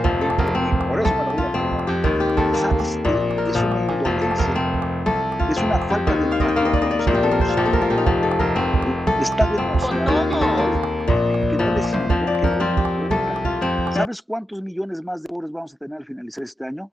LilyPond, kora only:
<<
  \new Staff \with { instrumentName = "Kora" } { \time 12/8 \key f \mixolydian \tempo 4. = 119 c''8 a'8 bes'4. r4. f'4. g'8~ | g'8 g'8 a'4. r4. bes'4. r8 | r8 a'8 bes'4. r4. f'4. g'8~ | g'8 r16 f''16 ees''16 g''16 f''16 ees''16 d''16 ees''16 d''16 bes'16 c''16 g'16 a'16 bes'16 c''16 f'16 g'16 a'16 bes'16 f'16 g'16 ees'16~ |
ees'16 r16 a'8 bes'4. r4. f'4. g'8~ | g'8 r8 a'4. r2. c''8~ | c''8 d''8 bes'8 f'8 g'4. r8 f'4. d''8 | }
  \new Staff \with { instrumentName = "Kora" } { \time 12/8 \key f \mixolydian f4 r8 c'4 r8 a'4 r8 c'4 r8 | ees4 r8 bes4 r8 bes,4 r8 f4 r8 | f4 r8 c'4 r8 a'4 r8 c'4 r8 | ees4 r8 bes4 r8 bes,4 r8 f4 r8 |
f4 r8 c'4 r8 a'4 r8 c'4 r8 | ees4 r8 bes4 r8 bes,4 r8 f4 r8 | f4 r8 c'4 r8 a'4 r8 c'4 r8 | }
>>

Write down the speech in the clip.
y, por eso me la voy a fregar. ¿Sabes qué? Es una indolencia, es una falta de empatía con los que menos tienen. ¿Sí? Está demostrando que no, que no les importa, que no le importa. ¿Sabes cuántos millones más de pobres vamos a tener al finalizar este año?